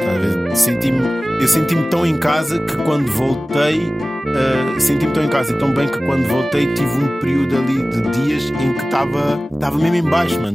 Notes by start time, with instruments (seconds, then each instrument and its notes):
Already playing: clarinet C5
0.00 nylon-string guitar F3 A#3 D4 F4
0.17 clarinet A#4
0.21 tuba F2
0.46 clarinet D5
0.50 nylon-string guitar F3 A#3 D4 F4
0.69 clarinet C5
0.73 tuba A#1
0.99 nylon-string guitar F3, clarinet A#4
1.03 nylon-string guitar A#3 D4 F4
1.22 tuba A1, clarinet A4
1.52 nylon-string guitar E3 A3 C4 E4
1.73 nylon-string guitar E3 A3 C4 E4, clarinet G4
1.94 tuba E2, clarinet A4
2.25 nylon-string guitar E3 A3 C4 E4, clarinet A#4
2.47 tuba A1, clarinet A4
2.77 nylon-string guitar E3 A3 C4 E4
3.00 tuba D2, clarinet F4
3.08 clarinet G4
3.15 clarinet F4
3.27 nylon-string guitar F3 A3 D4 F4
3.49 nylon-string guitar F3 A3 D4 F4, clarinet A4
3.70 tuba A1, clarinet F4
3.99 nylon-string guitar F3 A3 D4 F4, clarinet G4
4.23 tuba D2, clarinet A4
4.53 nylon-string guitar F3 A3 D4 F4, clarinet G4
4.75 tuba D2, clarinet F4
5.01 nylon-string guitar F3 A3 D4 F4
5.05 clarinet A4
5.22 nylon-string guitar F3 A3 D4 F4, clarinet A#4
5.47 tuba A1, clarinet A4
5.76 nylon-string guitar F3 A3 D4 F4, clarinet A#4
5.98 tuba F2, clarinet C5
6.28 nylon-string guitar F3 A3 D4 F4, clarinet D5
6.52 tuba A#1, clarinet F4
6.77 nylon-string guitar F3 A#3 D4 F4, clarinet G4
7.00 nylon-string guitar F3 A#3 D4 F4, clarinet A4
7.22 tuba F2, clarinet F4
7.52 nylon-string guitar F3 A#3 D4 F4, clarinet G4
7.75 tuba A#1, clarinet A4
8.04 nylon-string guitar F3 A#3 D4 F4, clarinet A#4
8.28 tuba D2, clarinet F4
8.53 nylon-string guitar F3 A3 D4 F4
8.75 nylon-string guitar F3 A3 D4 F4
8.98 tuba A1
9.27 nylon-string guitar F3 A3 D4 F4
9.50 tuba D2
9.80 nylon-string guitar F3 A3 D4 F4
10.03 tuba F2, clarinet G4
10.30 nylon-string guitar F3 A3 C4 F4, clarinet A4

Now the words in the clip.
Tá senti-me, eu senti-me tão em casa que quando voltei, uh, senti-me tão em casa e tão bem que quando voltei tive um período ali de dias em que estava estava mesmo em baixo, mano.